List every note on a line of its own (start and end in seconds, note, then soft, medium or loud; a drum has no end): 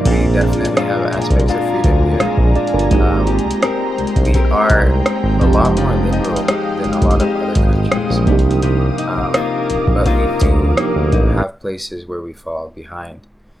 0.00 2.85 F3 medium
0.00 0.77 A#3 medium
0.00 2.86 A#3 medium
0.00 0.13 D#4 medium
0.00 0.78 F4 medium
0.05 0.53 A#1 loud
0.05 2.91 A#2 medium
0.05 2.88 C4 medium
0.05 2.17 D4 medium
0.05 2.88 F4 medium
0.05 2.88 D5 medium
0.05 2.88 G#5 medium
0.05 5.37 A#5 medium
0.05 kick medium
0.05 closed hi-hat medium
0.05 crash medium
0.11 2.19 G#4 medium
0.41 0.76 D4 medium
0.41 closed hi-hat soft
0.53 closed hi-hat medium
0.59 0.66 C2 soft
0.65 closed hi-hat medium
0.77 1.48 G#3 medium
0.77 1.48 D4 medium
0.77 1.48 F4 medium
0.77 cross-stick loud
0.77 closed hi-hat medium
1.13 1.20 C2 soft
1.13 closed hi-hat soft
1.22 closed hi-hat soft
1.30 1.46 C2 medium
1.30 kick medium
1.30 closed hi-hat medium
1.39 closed hi-hat medium
1.48 2.20 G#3 medium
1.48 2.54 D4 medium
1.48 2.99 F4 medium
1.48 closed hi-hat medium
1.84 2.16 D2 loud
1.84 kick medium
1.84 closed hi-hat medium
2.20 2.27 A#1 soft
2.20 2.91 G#3 medium
2.20 2.54 G#4 medium
2.20 2.54 F5 medium
2.20 cross-stick loud
2.20 closed hi-hat medium
2.37 2.53 A#1 medium
2.37 kick medium
2.56 2.98 D4 medium
2.56 2.73 F4 medium
2.56 2.73 D5 medium
2.56 closed hi-hat soft
2.67 closed hi-hat soft
2.74 2.89 G1 medium
2.74 3.08 D4 medium
2.74 3.08 A#4 medium
2.79 closed hi-hat soft
2.87 5.35 G#3 medium
2.87 5.36 A#3 medium
2.91 3.38 G#1 loud
2.91 6.41 G#3 medium
2.91 8.23 G#3 medium
2.91 5.38 C4 medium
2.91 5.39 D#4 medium
2.91 5.39 C5 medium
2.91 8.23 G5 medium
2.91 kick loud
2.91 closed hi-hat medium
2.97 5.40 G4 medium
3.27 3.63 G4 medium
3.27 closed hi-hat soft
3.39 closed hi-hat medium
3.45 3.52 C2 soft
3.51 closed hi-hat medium
3.62 4.34 C4 medium
3.62 4.34 G4 medium
3.62 4.34 A#4 medium
3.62 cross-stick loud
3.62 closed hi-hat medium
3.98 4.06 C2 soft
3.98 closed hi-hat soft
4.07 closed hi-hat soft
4.16 4.32 C2 medium
4.16 kick medium
4.16 closed hi-hat medium
4.25 closed hi-hat medium
4.34 5.05 C4 medium
4.34 5.80 G4 medium
4.34 5.49 A#4 medium
4.34 kick medium
4.34 closed hi-hat medium
4.70 5.01 C2 medium
4.70 kick medium
4.70 closed hi-hat medium
5.06 6.12 C4 medium
5.06 cross-stick loud
5.06 closed hi-hat medium
5.23 5.39 G#1 medium
5.37 8.21 F3 medium
5.37 8.22 G#3 medium
5.41 6.20 F1 medium
5.41 5.77 F3 medium
5.41 8.23 C4 medium
5.41 8.24 D#4 medium
5.41 8.24 F5 medium
5.41 11.44 D#6 medium
5.41 kick loud
5.41 closed hi-hat soft
5.47 8.26 G4 medium
5.53 closed hi-hat soft
5.65 closed hi-hat medium
5.77 9.02 F3 medium
5.77 closed hi-hat medium
6.13 6.49 D#4 medium
6.13 closed hi-hat soft
6.25 closed hi-hat medium
6.31 6.38 G1 soft
6.36 closed hi-hat medium
6.48 7.19 G#3 medium
6.48 7.20 D#4 medium
6.48 7.21 G4 medium
6.48 cross-stick loud
6.48 closed hi-hat medium
6.84 6.92 G1 soft
6.84 closed hi-hat soft
6.93 closed hi-hat soft
7.02 7.18 G1 medium
7.02 kick medium
7.02 closed hi-hat medium
7.11 closed hi-hat medium
7.20 7.90 G#3 medium
7.20 8.98 D#4 medium
7.20 9.35 G4 medium
7.20 closed hi-hat medium
7.55 7.87 G#1 medium
7.55 kick medium
7.55 closed hi-hat medium
7.91 7.99 A#1 soft
7.91 8.34 G#3 medium
7.91 cross-stick loud
7.91 closed hi-hat medium
8.09 8.29 A#1 medium
8.23 10.71 F3 medium
8.23 10.72 A#3 medium
8.27 8.90 C2 medium
8.27 8.62 C3 medium
8.27 10.73 D4 medium
8.27 10.75 D#4 medium
8.27 11.44 A#4 medium
8.27 11.44 F5 medium
8.27 11.44 D6 medium
8.27 kick loud
8.27 closed hi-hat soft
8.32 10.76 G4 medium
8.39 closed hi-hat soft
8.51 closed hi-hat soft
8.62 11.44 C3 medium
8.62 closed hi-hat medium
8.98 9.34 D#4 medium
8.98 closed hi-hat medium
9.16 9.23 A#1 soft
9.34 10.05 A#3 medium
9.34 10.05 D#4 medium
9.34 10.06 F4 medium
9.34 cross-stick loud
9.34 closed hi-hat medium
9.70 9.77 A#1 soft
9.70 closed hi-hat medium
9.87 10.03 A#1 medium
9.87 kick medium
10.06 10.77 A#3 medium
10.06 11.12 D#4 medium
10.06 11.44 F4 medium
10.06 kick medium
10.06 closed hi-hat medium
10.41 10.73 D2 medium
10.41 kick medium
10.41 closed hi-hat medium
10.75 11.43 F3 medium
10.75 11.44 A#3 soft
10.75 11.44 A#3 medium
10.75 11.44 D4 soft
10.75 11.44 D#4 soft
10.75 cross-stick loud
10.75 closed hi-hat medium
10.80 11.44 G4 medium
10.95 11.11 D2 medium
11.12 11.44 A1 medium
11.12 11.44 D#4 medium
11.12 kick medium
11.12 closed hi-hat soft